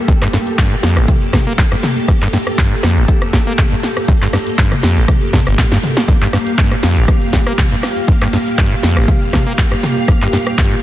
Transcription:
Already playing: A#3 G4 A4
0.08 G2, kick, closed hi-hat, shaker
0.22 G2, cross-stick, clap, shaker
0.33 G2, snare, open hi-hat
0.47 closed hi-hat, shaker
0.58 G2, kick, cross-stick, clap, closed hi-hat, shaker
0.72 C3, closed hi-hat, shaker
0.83 F2, snare, open hi-hat
0.97 G1, cross-stick, closed hi-hat, shaker
1.08 kick, closed hi-hat, mid tom, shaker
1.22 closed hi-hat, shaker
1.33 G2, kick, cross-stick, snare, open hi-hat, mid tom
1.47 A#3, shaker
1.58 G2, kick, clap, closed hi-hat, shaker
1.72 G2, cross-stick, shaker
1.83 snare, open hi-hat, mid tom
1.97 shaker
2.08 G2, kick, cross-stick, closed hi-hat, shaker
2.22 G2, clap, shaker
2.33 G2, snare, open hi-hat
2.47 cross-stick, closed hi-hat, shaker
2.58 G2, kick, clap, closed hi-hat, shaker
2.72 C3, closed hi-hat, shaker
2.83 F2, cross-stick, snare, open hi-hat
2.97 G1, closed hi-hat, shaker
3.08 kick, closed hi-hat, shaker
3.22 cross-stick, closed hi-hat, shaker
3.33 G2, kick, snare, open hi-hat
3.47 A#3, shaker
3.58 G2, kick, cross-stick, clap, closed hi-hat, mid tom, shaker
3.72 G2, shaker
3.83 snare, open hi-hat
3.97 cross-stick, shaker
4.08 G2, kick, closed hi-hat, shaker
4.22 G2, clap, closed hi-hat, shaker
4.33 G2, cross-stick, snare, open hi-hat
4.47 closed hi-hat, shaker
4.58 G2, kick, clap, closed hi-hat, shaker
4.72 C3, cross-stick, closed hi-hat, mid tom, shaker
4.83 F2, snare, open hi-hat
4.97 G1, closed hi-hat, shaker
5.08 kick, cross-stick, closed hi-hat, mid tom, shaker
5.22 closed hi-hat, shaker
5.33 G2, kick, snare, open hi-hat, mid tom
5.47 G1, cross-stick, closed hi-hat, shaker
5.58 A#2, kick, snare, clap, closed hi-hat, shaker
5.72 G2, snare, closed hi-hat, shaker
5.83 open hi-hat, mid tom
5.97 snare, shaker
6.08 G2 F5, kick, closed hi-hat, shaker
6.22 G2, clap, shaker
6.33 G2, cross-stick, snare, open hi-hat
6.47 closed hi-hat, shaker
6.58 G2, kick, clap, closed hi-hat, shaker
6.72 C3, cross-stick, closed hi-hat, shaker
6.83 F2, snare, open hi-hat
6.97 G1, closed hi-hat, shaker
7.08 kick, cross-stick, closed hi-hat, shaker
7.22 closed hi-hat, shaker
7.33 G2, kick, snare, open hi-hat
7.47 A#3, cross-stick, shaker
7.58 G2, kick, clap, closed hi-hat, mid tom, shaker
7.72 G2, shaker
7.83 cross-stick, snare, open hi-hat
7.97 shaker
8.08 G2, kick, closed hi-hat, shaker
8.22 G2, cross-stick, clap, shaker
8.33 G2, snare, open hi-hat
8.47 closed hi-hat, shaker
8.58 G2, kick, cross-stick, clap, closed hi-hat, shaker
8.72 C3, closed hi-hat, shaker
8.83 F2, snare, open hi-hat
8.97 G1, cross-stick, closed hi-hat, shaker
9.08 kick, closed hi-hat, mid tom, shaker
9.22 closed hi-hat, shaker
9.33 G2, kick, cross-stick, snare, open hi-hat, mid tom
9.47 A#3, shaker
9.58 G2, kick, clap, closed hi-hat, shaker
9.72 G2, cross-stick, shaker
9.83 snare, open hi-hat, mid tom
9.97 shaker
10.08 G2, kick, cross-stick, closed hi-hat, shaker
10.22 G2, clap, shaker
10.33 G2, snare, open hi-hat
10.47 cross-stick, closed hi-hat, shaker
10.58 G2, kick, clap, closed hi-hat, shaker
10.72 C3, closed hi-hat, shaker

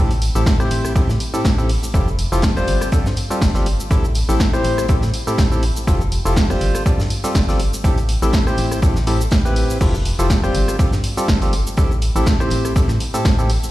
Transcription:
Already playing: A1 A2 C4 E4 G4 A4
0.11 open hi-hat, shaker
0.22 closed hi-hat, open hi-hat
0.35 A1 A2 C4 E4 G4 A4, shaker
0.46 kick, snare, closed hi-hat, shaker
0.60 A2 C4 E4 G4 C5, cross-stick, shaker
0.71 A1, closed hi-hat, open hi-hat
0.85 cross-stick, shaker
0.96 A2 C4 E4 G4 A4, kick, closed hi-hat, shaker
1.09 A2, snare, shaker
1.20 closed hi-hat, open hi-hat
1.34 A2 C4 E4 G4 A4, shaker
1.45 A1, kick, snare, closed hi-hat, shaker
1.58 A2 C4 E4 G4 A4, shaker
1.69 open hi-hat
1.83 shaker
1.94 F1 F3 E4 F4 G4 A4, kick, closed hi-hat, shaker
2.08 shaker
2.19 closed hi-hat, open hi-hat
2.32 F1 F3 E4 F4 G4 A4, shaker
2.42 kick, snare, closed hi-hat, shaker
2.57 G3 C4 F4 G4 C5, cross-stick, shaker
2.67 G1, closed hi-hat, open hi-hat
2.81 cross-stick, shaker
2.92 G3 C4 F4 G4 A4, kick, closed hi-hat, shaker
3.06 G2, snare, shaker
3.17 closed hi-hat, open hi-hat
3.30 G3 C4 F4 G4 A4, shaker
3.42 G1, kick, snare, closed hi-hat, shaker
3.54 G3 C4 F4 G4 A4, snare, shaker
3.66 closed hi-hat, open hi-hat
3.80 shaker
3.91 A1 A2 C4 E4 G4 A4, kick, closed hi-hat, shaker
4.05 shaker
4.15 closed hi-hat, open hi-hat
4.29 A1 A2 C4 E4 G4 A4, shaker
4.40 kick, snare, closed hi-hat, shaker
4.53 A2 C4 E4 G4 C5, cross-stick, shaker
4.64 A1, closed hi-hat, open hi-hat
4.78 cross-stick, shaker
4.88 A2 C4 E4 G4 A4, kick, closed hi-hat, shaker
5.02 A2, snare, shaker
5.14 closed hi-hat, open hi-hat
5.27 A2 C4 E4 G4 A4, shaker
5.38 A1, kick, snare, closed hi-hat, shaker
5.52 A2 C4 E4 G4 A4, shaker
5.63 open hi-hat
5.77 shaker
5.87 F1 F3 E4 F4 G4 A4, kick, closed hi-hat, shaker
6.01 shaker
6.12 closed hi-hat, open hi-hat
6.25 F1 F3 E4 F4 G4 A4, shaker
6.36 kick, snare, closed hi-hat, shaker
6.50 G3 C4 F4 G4 C5, cross-stick, shaker
6.61 G1, open hi-hat
6.75 cross-stick, shaker
6.86 G3 C4 F4 G4 A4, kick, closed hi-hat, shaker
6.99 G2, snare, shaker
7.10 closed hi-hat, open hi-hat
7.24 G3 C4 F4 G4 A4, shaker
7.35 G1, kick, snare, closed hi-hat, shaker
7.49 G3 C4 F4 G4 A4, snare, shaker
7.59 closed hi-hat, open hi-hat
7.73 shaker
7.84 A1 A2 C4 E4 G4 A4, kick, closed hi-hat, shaker
7.98 open hi-hat, shaker
8.09 closed hi-hat, open hi-hat
8.22 A1 A2 C4 E4 G4 A4, shaker
8.33 kick, snare, closed hi-hat, shaker
8.47 A2 C4 E4 G4 C5, cross-stick, shaker
8.58 A1, closed hi-hat, open hi-hat
8.71 cross-stick, shaker
8.82 A2 C4 E4 G4 A4, kick, closed hi-hat, shaker
8.96 A1, snare, shaker
9.07 A2 C4 E4 G4 A4, closed hi-hat, open hi-hat
9.21 shaker
9.31 A1, kick, snare, closed hi-hat, shaker
9.45 A2 C4 E4 G4 B4, shaker
9.56 open hi-hat
9.70 shaker
9.81 F1 F3 E4 F4 G4 A4, kick, closed hi-hat, crash, shaker
9.95 shaker
10.05 closed hi-hat, open hi-hat
10.19 F1 F3 E4 F4 G4 A4, shaker
10.30 kick, snare, closed hi-hat, shaker
10.44 G3 C4 F4 G4 C5, cross-stick, shaker
10.55 G1, closed hi-hat, open hi-hat
10.68 cross-stick, shaker
10.79 G3 C4 F4 G4 A4, kick, closed hi-hat, shaker
10.92 G2, snare, shaker
11.04 closed hi-hat, open hi-hat
11.17 G3 C4 F4 G4 A4, shaker
11.28 G1, kick, snare, closed hi-hat, shaker
11.41 G3 C4 F4 G4 A4, snare, shaker
11.53 closed hi-hat, open hi-hat
11.67 shaker
11.77 A1 A2 C4 E4 G4 A4, kick, closed hi-hat, shaker
11.91 shaker
12.02 closed hi-hat, open hi-hat
12.15 A1 A2 C4 E4 G4 A4, shaker
12.26 kick, snare, closed hi-hat, shaker
12.40 A2 C4 E4 G4 C5, cross-stick, shaker
12.50 A1, closed hi-hat, open hi-hat
12.65 cross-stick, shaker
12.76 A2 C4 E4 G4 A4, kick, closed hi-hat, shaker
12.88 A2, snare, shaker
13.00 closed hi-hat, open hi-hat
13.14 A2 C4 E4 G4 A4, shaker
13.25 A1, kick, snare, closed hi-hat, shaker
13.39 A2 C4 E4 G4 A4, shaker
13.50 open hi-hat
13.64 shaker

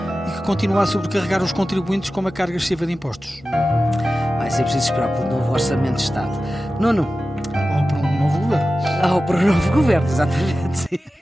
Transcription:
Already playing: E2 G#3 C#4 C#5 D#5 C#6 D#6
0.02 F#4
0.08 E5 E6
0.53 G#2
0.58 A#3
0.63 C#4
0.69 F#4
0.74 D#5 D#6
1.23 C#2
1.28 A#3
1.34 C#4
1.38 F4
1.44 C#5 C#6
3.45 G5
3.52 D#2 C#5 F5
3.70 A#2
3.87 G3
4.04 C#4 D#5 G5
4.22 F4
4.38 G4
4.52 F4 C#5 F5
4.71 C#4
4.87 F4 C5 D#5
5.04 C#4
5.21 G3
5.37 A#2
5.54 C#2 F4 A#4
5.72 G#2
5.88 G#3
6.05 C#4
6.22 F4
6.38 C#4
6.53 G#3
6.69 G#2
6.85 G#3
7.02 F4
7.19 C#4
7.36 G#3
7.54 G2 E5 G5
7.71 D3
7.88 A3
8.03 B3 G5 B5
8.19 F4
8.34 A4
8.50 B4 F5 A5
8.67 A4
8.84 B4 E5 G5
8.99 F4
9.15 B3
9.31 A3
9.47 F2 A4 D5
9.64 C3
9.80 A3
9.96 C4
10.12 F4
10.30 C4
10.47 A3
10.62 C3
10.77 A3

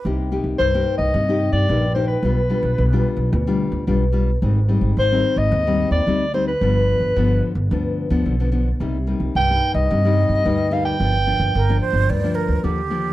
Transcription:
0.05 C2 C3 A#3 D#4 G4
0.32 A#3 D#4 G4
0.44 C2
0.58 C2 G2 C5
0.74 A#3 D#4 G4
0.98 C2 D#5
1.14 G2 C3
1.28 A#3 D#4 G4
1.52 G2 D5
1.69 A#1 G2 A#3 D#4 G4
1.95 A#3 D#4 G4 C5
2.07 B4
2.23 B1 B2 G3 D4 F4
2.49 G3 D4 F4
2.63 B1
2.78 B1 B2
2.93 G3 D4 F4
3.17 B1
3.33 D2 B2
3.47 G3 D4 F4
3.72 D2
3.87 B1 B2 G3 D4 F4
4.12 G3 D4 F4
4.42 G#1 G#2 G3 C4 D#4
4.68 G3 C4 D#4
4.81 G#1
4.97 G#1 D#3 C5
5.12 G3 C4 D#4
5.36 G#1 D#5
5.52 D#2 G#2
5.67 G3 C4 D#4
5.91 D#2 D5
6.07 D2 G3 C4 D#4
6.33 G3 C4 D#4 C5
6.47 B4
6.61 G1 G2 F3 B3 D4
7.00 G1
7.16 G1 D3 F3 B3 D4
7.55 G1
7.71 D2 G2 F3 B3 D4
8.10 D2 F3 B3 D4
8.26 B1 D3
8.40 F3 B3 D4
8.52 F3 B3 D4
8.80 C2 C3 G3 A#3 D#4
9.07 G3 A#3 D#4
9.20 C2
9.35 C2 G2 G5
9.50 G3 A#3 D#4
9.74 C2 D#5
9.91 G2 C3
10.05 G3 A#3 D#4
10.29 G2
10.45 D2 G2 G3 A#3 D#4
10.71 G3 A#3 D#4 F5
10.85 G5
11.00 G1 G2 F3 A#3 D4
11.27 F3 A#3 D4
11.40 G1
11.55 G1 D3 A#4
11.69 F3 A#3 D4
11.81 C5
11.93 G1
12.09 D2 G2 D5
12.24 F3 A#3 D4
12.35 A#4
12.48 D2
12.64 D#2 D3 F3 A#3 D4 G4
12.90 F3 A#3 D4

